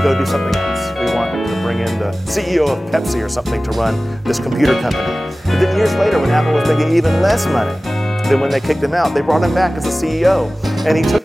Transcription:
Already playing: hollow-body jazz guitar F#2 E3 A#3 C#4, upright bass F#2, saxophone section C#4 F#4 A#4 E5
0.27 hollow-body jazz guitar F#2 E3 A#3 C#4, saxophone section B3 E4 G#4 D#5, closed hi-hat
0.53 saxophone section C#4 F#4 A#4 E5, kick, ride
0.65 upright bass C#2, hollow-body jazz guitar F#2 E3 A#3 C#4
0.95 saxophone section A#3 E4 F#4 C#5
1.06 hollow-body jazz guitar F#2 E3 A#3 C#4, closed hi-hat
1.32 upright bass E2, saxophone section F#3 C#4 E4 A4, grand piano A3 C#4 E4 G#4
1.45 upright bass F#2, hollow-body jazz guitar F#2 E3 A3 C#4, open hi-hat
1.86 hollow-body jazz guitar F#2 E3 A3 C#4, closed hi-hat
2.12 open hi-hat
2.25 upright bass C#2, hollow-body jazz guitar F#2 E3 A3 C#4, open hi-hat
2.66 hollow-body jazz guitar F#2 E3 A3 C#4, upright bass G#2, closed hi-hat
2.92 grand piano G#3 B3 D#4 F4, open hi-hat
3.05 upright bass C#2, hollow-body jazz guitar C#3 G#3 B3 F4, open hi-hat
3.45 upright bass C2, hollow-body jazz guitar C#3 G#3 B3 F4, closed hi-hat
3.71 snare, open hi-hat
3.85 upright bass G#1, hollow-body jazz guitar C#3 G#3 B3 F4, open hi-hat
4.25 hollow-body jazz guitar C#3 G#3 B3 F4, high tom
4.39 high tom
4.51 upright bass C#2, grand piano F#3 A#3 C#4 F4, high tom
4.65 upright bass D#2, hollow-body jazz guitar D#3 A#3 C#4 F#4, saxophone section A#3 D#4 F#4 C#5, kick, crash
4.91 saxophone section A#3 D#4 F#4 C#5, kick, ride
5.05 upright bass D2, hollow-body jazz guitar D#3 A#3 C#4 F#4
5.31 open hi-hat
5.44 upright bass F#2, hollow-body jazz guitar D#3 A#3 C#4 F#4, saxophone section G#3 C#4 F4 B4, open hi-hat
5.73 saxophone section F#3 C#4 D#4 A#4
5.85 hollow-body jazz guitar D#3 A#3 C#4 F#4, closed hi-hat
6.11 upright bass E2, grand piano F#3 A#3 C#4 F4, open hi-hat
6.22 upright bass A#2, hollow-body jazz guitar D#3 A#3, saxophone section G4, open hi-hat
6.27 saxophone section F3 A#3 C#4 G#4, hollow-body jazz guitar C#4 F#4
6.52 saxophone section F#3 C#4 D#4 G#4
6.64 upright bass A#2, hollow-body jazz guitar D#3 A#3 C#4 F#4, closed hi-hat
6.90 open hi-hat
7.04 upright bass F#2, hollow-body jazz guitar D#3 A#3 C#4 F#4, saxophone section F#3 C#4 D#4 A#4, open hi-hat
7.30 saxophone section F#3 C#4 D#4 G#4, kick, ride
7.45 hollow-body jazz guitar D#3 A#3 C#4 F#4
7.70 open hi-hat
7.83 upright bass G#2, hollow-body jazz guitar G#2 F#3 C4 D#4, saxophone section G#3 D#4 F#4 C5, open hi-hat
8.24 hollow-body jazz guitar G#2 F#3 C4 D#4, closed hi-hat
8.37 upright bass C3
8.50 upright bass A2, snare, open hi-hat
8.64 upright bass D#2, hollow-body jazz guitar G#2 F#3 C4 D#4, open hi-hat
9.04 hollow-body jazz guitar G#2 F#3 C4 D#4, closed hi-hat
9.29 upright bass G#2, grand piano F3 G#3 B3 D#4, open hi-hat
9.43 upright bass C#2, hollow-body jazz guitar C#3 G#3 B3 F4, open hi-hat
9.84 hollow-body jazz guitar C#3 G#3 B3 F4, closed hi-hat
10.08 upright bass A1, open hi-hat
10.23 upright bass G#1, hollow-body jazz guitar G#2 F#3 C4 D#4, open hi-hat
10.63 upright bass G#2, hollow-body jazz guitar G#2 F#3 C4 D#4, snare
10.76 snare
10.90 grand piano C#2 F3 G#3 B3 D#4, mid tom
11.03 upright bass C#2, saxophone section C#3 G#3 B3 F4, hollow-body jazz guitar C#3 G#3 B3 F4, grand piano F3 B3 D#4, kick, crash

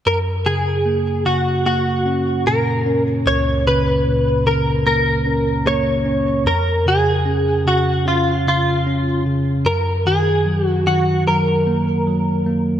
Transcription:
0.06 tine electric piano F#2, clean electric guitar A#4
0.46 tine electric piano C#3, clean electric guitar G#4
0.86 tine electric piano A#3
1.26 tine electric piano C#3, clean electric guitar F#4
1.66 tine electric piano A#3, clean electric guitar F#4
2.06 tine electric piano C#4
2.46 tine electric piano A#2, clean electric guitar A#4
2.86 tine electric piano C#4
3.26 tine electric piano C#2, clean electric guitar C#5
3.66 tine electric piano C#3, clean electric guitar B4
4.07 tine electric piano A#2
4.46 tine electric piano C#3, clean electric guitar A#4
4.86 tine electric piano A#3, clean electric guitar A#4
5.26 tine electric piano C#4
5.65 tine electric piano A#3, clean electric guitar C#5
6.06 tine electric piano C#4
6.45 tine electric piano F2, clean electric guitar A#4
6.86 tine electric piano C#3, clean electric guitar G#4
7.26 tine electric piano C#4
7.66 tine electric piano C#3, clean electric guitar F#4
8.06 tine electric piano C#4, clean electric guitar F4
8.46 tine electric piano C#3, clean electric guitar F4
8.87 tine electric piano C#4
9.26 tine electric piano C#3
9.65 tine electric piano F#2, clean electric guitar A#4
10.06 tine electric piano D#3, clean electric guitar G#4
10.46 tine electric piano F#3
10.67 clean electric guitar F#4
10.87 tine electric piano D#3, clean electric guitar F#4
11.27 tine electric piano F#3, clean electric guitar A#4
11.67 tine electric piano A#3
12.07 tine electric piano F#3
12.46 tine electric piano A#3

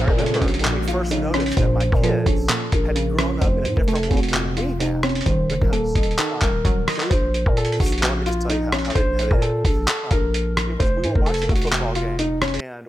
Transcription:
Already playing: synth pluck A#2, downlifter
0.08 808-style bass A#2, grand piano A#4, kick
0.19 synth pluck C#3, grand piano A4, closed hi-hat
0.26 closed hi-hat
0.34 closed hi-hat
0.42 808-style bass A#1, synth pluck C#4, grand piano F#4, kick, closed hi-hat
0.48 closed hi-hat
0.54 closed hi-hat
0.59 closed hi-hat
0.65 synth pluck A#2, cross-stick, clap, closed hi-hat
0.88 grand piano F4, closed hi-hat
1.11 synth pluck C#3, grand piano D#4, closed hi-hat
1.34 synth pluck C#4, grand piano C#4, cross-stick, closed hi-hat
1.40 closed hi-hat
1.46 closed hi-hat
1.52 closed hi-hat
1.57 808-style bass A#1, synth pluck A#2, grand piano C5, kick, closed hi-hat
1.80 closed hi-hat
1.92 808-style bass A#2, grand piano A#4, kick
2.03 synth pluck F3, grand piano A4, closed hi-hat
2.26 808-style bass A#1, synth pluck C#4, kick, closed hi-hat
2.49 synth pluck A#2, cross-stick, clap, closed hi-hat
2.72 808-style bass A#1, grand piano A#4, kick, closed hi-hat
2.95 synth pluck C#3, closed hi-hat
3.19 synth pluck C#4, cross-stick, closed hi-hat
3.41 808-style bass F1, synth pluck F2, grand piano C5, kick, closed hi-hat
3.65 808-style bass A2, closed hi-hat
3.77 808-style bass F1, grand piano A#4, kick
3.88 synth pluck A3, grand piano A4, closed hi-hat
3.95 closed hi-hat
4.03 closed hi-hat
4.11 808-style bass F1, synth pluck C4, grand piano F#4, kick, closed hi-hat
4.17 closed hi-hat
4.23 closed hi-hat
4.29 closed hi-hat
4.34 synth pluck F2, cross-stick, clap, closed hi-hat
4.57 grand piano F4, closed hi-hat
4.80 synth pluck C3, grand piano D#4, closed hi-hat
5.03 synth pluck C4, grand piano C#4, cross-stick, closed hi-hat
5.09 closed hi-hat
5.15 closed hi-hat
5.21 closed hi-hat
5.26 808-style bass D#1, synth pluck D#3, grand piano C5, kick, closed hi-hat
5.49 808-style bass F#1, closed hi-hat
5.62 808-style bass D#1, grand piano A#4, kick
5.72 synth pluck A#3, grand piano A4, closed hi-hat
5.95 808-style bass D#1, synth pluck D#5, kick, closed hi-hat
6.03 closed hi-hat
6.11 closed hi-hat
6.19 synth pluck D#3, cross-stick, clap, closed hi-hat
6.41 808-style bass D#1, grand piano A#4, kick, clap, closed hi-hat
6.65 808-style bass D#1, synth pluck F#3, kick, closed hi-hat
6.88 synth pluck D#5, cross-stick, closed hi-hat, open hi-hat
6.95 closed hi-hat
7.00 clap, closed hi-hat
7.10 808-style bass A#1, grand piano C5, kick, closed hi-hat
7.34 closed hi-hat
7.46 808-style bass A#2, grand piano A#4, kick
7.57 grand piano A4, closed hi-hat
7.65 closed hi-hat
7.72 closed hi-hat
7.80 808-style bass A#1, grand piano F#4, kick, closed hi-hat
7.86 closed hi-hat
7.92 closed hi-hat
7.98 closed hi-hat
8.03 cross-stick, clap, closed hi-hat
8.26 grand piano F4, closed hi-hat
8.49 grand piano D#4, closed hi-hat
8.72 grand piano C#4, cross-stick, closed hi-hat
8.79 closed hi-hat
8.85 closed hi-hat
8.90 closed hi-hat
8.95 808-style bass A#1, grand piano C5, kick, closed hi-hat
9.19 closed hi-hat
9.31 808-style bass A#2, grand piano A#4, kick
9.42 grand piano A4, closed hi-hat
9.65 808-style bass A#1, kick, closed hi-hat
9.88 cross-stick, clap, closed hi-hat
10.11 808-style bass A#1, grand piano A#4, kick, closed hi-hat
10.34 closed hi-hat
10.57 cross-stick, closed hi-hat
10.80 808-style bass F1, grand piano C5, kick, closed hi-hat
11.03 808-style bass A2, closed hi-hat
11.15 808-style bass F1, grand piano A#4, kick
11.26 grand piano A4, closed hi-hat
11.34 closed hi-hat
11.42 closed hi-hat
11.49 808-style bass F1, grand piano F#4, kick, closed hi-hat
11.55 closed hi-hat
11.62 closed hi-hat
11.67 closed hi-hat
11.72 cross-stick, clap, closed hi-hat
11.95 grand piano F4, closed hi-hat
12.19 grand piano D#4, closed hi-hat
12.42 grand piano C#4, cross-stick, closed hi-hat
12.48 closed hi-hat
12.54 closed hi-hat

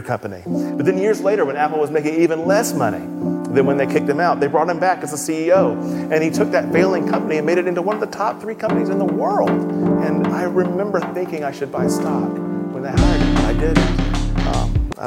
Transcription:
0.46 upright piano F3
0.50 upright piano C4
0.54 upright piano D4
2.43 upright piano F3 C4
2.48 upright piano D4
3.21 upright piano F3 C4
3.26 upright piano D4
3.58 upright piano F3
3.62 upright piano C4
3.66 upright piano D4
5.55 upright piano F3 C4
5.59 upright piano D4
6.33 upright piano F3 C4 D4
6.70 upright piano F3 G3
6.75 upright piano A3 D4, darbuka tek
6.97 darbuka tek
7.13 darbuka tek
7.35 darbuka tek
7.52 darbuka tek
7.92 darbuka tek
8.13 darbuka tek
8.31 darbuka tek
8.67 upright piano F3 G3 A3, darbuka tek
8.71 upright piano D4
8.92 darbuka tek
9.08 darbuka tek
9.30 darbuka tek
9.46 upright piano F3 G3 A3 D4, darbuka tek
9.69 darbuka tek
9.82 upright piano F3 G3, darbuka tek
9.88 upright piano A3 D4
10.07 darbuka tek
10.24 darbuka tek
10.47 darbuka tek
10.65 darbuka tek
11.02 darbuka tek
11.26 darbuka tek
11.77 upright piano F3 G3
11.83 upright piano A3 D4
12.94 upright piano F3, kick, open hi-hat, crash, darbuka tek
12.98 analog synth bass D1, upright piano C4
13.02 upright piano D4
13.21 snare
13.36 snare, open hi-hat, darbuka tek
13.59 darbuka tek
13.75 snare, open hi-hat, darbuka tek
13.99 snare
14.14 open hi-hat, darbuka tek
14.36 snare, darbuka tek
14.53 analog synth bass D1, open hi-hat, darbuka tek
14.75 kick

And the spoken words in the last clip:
company. But then years later, when Apple was making even less money, then when they kicked him out, they brought him back as a CEO. And he took that failing company and made it into one of the top three companies in the world. And I remember thinking I should buy stock when they hired him, but I didn't. Um, I